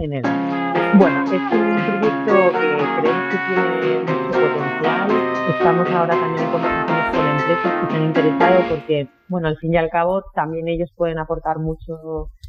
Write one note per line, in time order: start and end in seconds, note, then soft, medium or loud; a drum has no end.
0.23 0.97 A#1 medium
0.23 0.66 C#3 medium
0.23 0.73 F3 medium
0.23 0.73 G#3 medium
0.23 0.66 C#4 medium
0.23 0.75 C#4 medium
0.23 0.75 F4 medium
0.23 0.66 C#5 medium
0.23 high conga soft
0.23 long guiro medium
0.23 maracas medium
0.50 0.77 G#4 medium
0.50 high conga soft
0.50 maracas soft
0.74 0.99 F3 medium
0.74 0.96 F3 medium
0.74 0.99 G#3 medium
0.74 0.99 C#4 medium
0.74 0.96 F4 medium
0.74 0.98 F4 medium
0.74 0.96 G#4 medium
0.74 1.01 A#4 medium
0.74 high conga medium
0.74 short guiro medium
0.74 claves medium
0.74 maracas soft
0.99 1.73 F2 medium
0.99 1.43 C#3 medium
0.99 1.25 G#3 soft
0.99 1.25 C#4 soft
0.99 1.43 C#4 medium
0.99 1.24 F4 soft
0.99 1.28 C5 medium
0.99 1.43 C#5 medium
0.99 high conga soft
0.99 short guiro medium
0.99 maracas medium
1.26 1.54 G#4 medium
1.26 muted nylon-string guitar stroke medium
1.26 high conga soft
1.26 long guiro medium
1.26 maracas medium
1.50 1.94 F3 medium
1.50 1.76 G#3 medium
1.50 1.76 C#4 medium
1.50 1.76 F4 medium
1.50 1.94 F4 medium
1.50 2.04 F4 medium
1.50 1.94 G#4 medium
1.50 high conga soft
1.50 maracas soft
1.76 2.98 D#2 medium
1.76 2.01 F3 soft
1.76 2.02 G#3 soft
1.76 2.02 C#4 medium
1.76 2.01 F4 medium
1.76 high conga medium
1.76 short guiro medium
1.76 claves medium
1.76 maracas soft
2.02 2.45 C#3 medium
2.02 2.28 G#3 soft
2.02 2.45 C#4 medium
2.02 2.28 C#4 soft
2.02 2.27 F4 soft
2.02 2.45 C#5 medium
2.02 high conga medium
2.02 short guiro medium
2.02 maracas medium
2.28 2.77 D#3 medium
2.28 2.78 A#3 medium
2.28 2.78 C#4 medium
2.28 2.79 F#4 medium
2.28 2.52 C#5 loud
2.28 high conga soft
2.28 long guiro medium
2.28 claves medium
2.28 maracas medium
2.53 2.96 F#3 medium
2.53 2.96 F#4 medium
2.53 2.81 A#4 medium
2.53 2.96 A#4 medium
2.53 high conga soft
2.53 maracas soft
2.78 3.03 D#3 medium
2.78 3.04 A#3 medium
2.78 3.04 C#4 medium
2.78 3.02 F#4 medium
2.78 3.03 G#4 medium
2.78 high conga medium
2.78 short guiro medium
2.78 maracas soft
3.04 3.77 A#1 medium
3.04 3.47 C#3 medium
3.04 3.29 A#3 soft
3.04 3.29 C#4 soft
3.04 3.47 C#4 medium
3.04 3.29 F#4 soft
3.04 4.02 F#4 medium
3.04 3.47 C#5 medium
3.04 high conga soft
3.04 short guiro medium
3.04 maracas medium
3.30 muted nylon-string guitar stroke medium
3.30 high conga soft
3.30 long guiro medium
3.30 claves medium
3.30 maracas medium
3.55 3.98 F#3 medium
3.55 3.80 A#3 medium
3.55 3.81 C#4 medium
3.55 3.80 F#4 medium
3.55 3.98 F#4 medium
3.55 3.98 A#4 medium
3.55 high conga soft
3.55 maracas soft
3.81 5.02 C2 medium
3.81 4.06 D#3 medium
3.81 4.06 A#3 medium
3.81 4.06 C#4 medium
3.81 4.05 F#4 medium
3.81 high conga medium
3.81 short guiro medium
3.81 maracas soft
4.07 4.28 C3 medium
4.07 4.33 A#3 soft
4.07 4.28 C4 medium
4.07 4.32 C#4 soft
4.07 4.31 F#4 soft
4.07 4.29 C5 medium
4.07 high conga medium
4.07 short guiro medium
4.07 claves medium
4.07 maracas medium
4.33 4.75 C3 medium
4.33 4.82 C3 medium
4.33 4.83 D#3 medium
4.33 4.83 A#3 medium
4.33 4.75 C4 medium
4.33 4.84 C4 medium
4.33 4.84 F#4 medium
4.33 4.57 A#4 medium
4.33 4.75 C5 medium
4.33 high conga soft
4.33 long guiro medium
4.33 maracas medium
4.58 4.86 F#4 medium
4.58 high conga soft
4.58 maracas soft
4.83 5.08 C3 medium
4.83 5.05 D#3 medium
4.83 5.08 D#3 medium
4.83 5.09 A#3 medium
4.83 5.09 C4 medium
4.83 5.05 D#4 medium
4.83 5.05 F#4 medium
4.83 5.08 F#4 medium
4.83 5.09 A#4 loud
4.83 high conga medium
4.83 short guiro medium
4.83 claves medium
4.83 maracas soft
5.09 5.81 F#2 medium
5.09 5.51 C3 medium
5.09 5.35 A#3 soft
5.09 5.51 C4 medium
5.09 5.34 C4 soft
5.09 5.34 F#4 soft
5.09 5.52 C5 medium
5.09 6.07 D#5 loud
5.09 high conga soft
5.09 short guiro medium
5.09 maracas medium
5.34 muted nylon-string guitar stroke medium
5.34 high conga soft
5.34 long guiro medium
5.34 maracas medium
5.60 6.02 D#3 medium
5.60 5.85 D#3 medium
5.60 5.85 A#3 medium
5.60 5.85 C4 medium
5.60 6.02 D#4 medium
5.60 5.84 F#4 medium
5.60 6.02 F#4 medium
5.60 high conga soft
5.60 maracas soft
5.85 7.06 F2 loud
5.85 6.10 D#3 soft
5.85 6.11 A#3 medium
5.85 6.11 C4 medium
5.85 6.10 F#4 soft
5.85 high conga medium
5.85 short guiro medium
5.85 claves medium
5.85 maracas soft
6.11 6.53 C3 medium
6.11 6.37 A#3 soft
6.11 6.53 C4 medium
6.11 6.36 C4 soft
6.11 6.36 F#4 medium
6.11 6.53 C5 medium
6.11 short guiro medium
6.11 maracas medium
6.36 6.87 C3 medium
6.36 6.87 D#3 medium
6.36 6.87 A3 medium
6.36 6.88 C4 medium
6.36 6.88 F4 medium
6.36 high conga soft
6.36 long guiro medium
6.36 claves medium
6.36 maracas medium
6.62 7.04 D#3 medium
6.62 7.04 D#4 medium
6.62 7.05 F4 medium
6.62 6.89 A4 medium
6.62 high conga soft
6.62 maracas soft
6.87 7.12 C3 medium
6.87 7.13 D#3 medium
6.87 7.13 A3 medium
6.87 7.13 C4 medium
6.87 7.12 F4 medium
6.87 7.14 A#4 loud
6.87 high conga medium
6.87 short guiro medium
6.87 maracas soft
7.13 7.86 C2 medium
7.13 7.55 C3 medium
7.13 7.38 A3 soft
7.13 7.55 C4 medium
7.13 7.38 C4 soft
7.13 7.38 F4 soft
7.13 7.90 A4 medium
7.13 7.56 C5 medium
7.13 high conga soft
7.13 short guiro medium
7.13 maracas medium
7.38 muted nylon-string guitar stroke medium
7.38 high conga soft
7.38 long guiro medium
7.38 claves medium
7.38 maracas medium
7.64 8.06 D#3 medium
7.64 7.88 D#3 medium
7.64 7.89 A3 medium
7.64 7.89 C4 medium
7.64 8.06 D#4 medium
7.64 7.88 F4 medium
7.64 8.07 F4 medium
7.64 high conga soft
7.64 maracas soft
7.89 8.35 A#1 loud
7.89 8.14 D#3 medium
7.89 8.14 A3 medium
7.89 8.14 C4 medium
7.89 8.13 F4 medium
7.89 high conga medium
7.89 short guiro medium
7.89 maracas soft
8.14 8.36 C#3 medium
8.14 8.40 A3 soft
8.14 8.40 C4 soft
8.14 8.37 C#4 medium
8.14 8.39 F4 soft
8.14 8.37 C#5 medium
8.14 high conga medium
8.14 short guiro medium
8.14 claves medium
8.14 maracas medium
8.39 8.64 A#1 loud
8.39 8.61 A#2 medium
8.39 8.61 F3 medium
8.39 8.61 G#3 medium
8.39 8.64 A#3 medium
8.39 8.61 C#4 medium
8.39 8.64 F4 medium
8.39 8.61 F4 medium
8.39 8.64 G#4 medium
8.39 8.64 A#4 medium
8.39 8.65 C#5 medium
8.39 8.65 F5 medium
8.39 low conga loud
8.39 long guiro medium
8.39 claves medium
8.39 maracas loud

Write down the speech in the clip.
en el área. Bueno, es un proyecto que creemos que tiene mucho potencial. Estamos ahora también en conversaciones con empresas que se han interesado porque, bueno, al fin y al cabo también ellos pueden aportar mucho